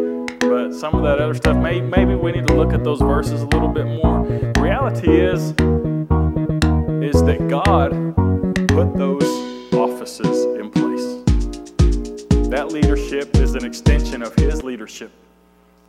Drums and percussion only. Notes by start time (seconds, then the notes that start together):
0.28 finger snap
0.41 finger snap
1.45 finger snap
2.48 finger snap
3.52 finger snap
4.55 finger snap
5.58 finger snap
6.62 finger snap
7.65 finger snap
8.56 finger snap
8.69 finger snap
9.21 snare, crash
9.72 snare
10.24 snare
10.76 snare
11.27 kick, snare, closed hi-hat, shaker
11.41 shaker
11.53 closed hi-hat, shaker
11.66 shaker
11.79 kick, snare, closed hi-hat, shaker
11.92 shaker
12.05 closed hi-hat, shaker
12.18 shaker
12.31 kick, snare, closed hi-hat, shaker
12.44 shaker
12.57 closed hi-hat, shaker
12.70 shaker
12.83 kick, snare, closed hi-hat, shaker
12.96 shaker
13.09 closed hi-hat, shaker
13.21 shaker
13.34 kick, snare, closed hi-hat, shaker
13.47 shaker
13.60 closed hi-hat, shaker
13.73 shaker
13.86 kick, snare, closed hi-hat, shaker
13.99 shaker
14.12 closed hi-hat, shaker
14.25 shaker
14.38 kick, snare, closed hi-hat, shaker
14.51 shaker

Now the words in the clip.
But some of that other stuff, may, maybe we need to look at those verses a little bit more. The reality is, is that God put those offices in place. That leadership is an extension of his leadership.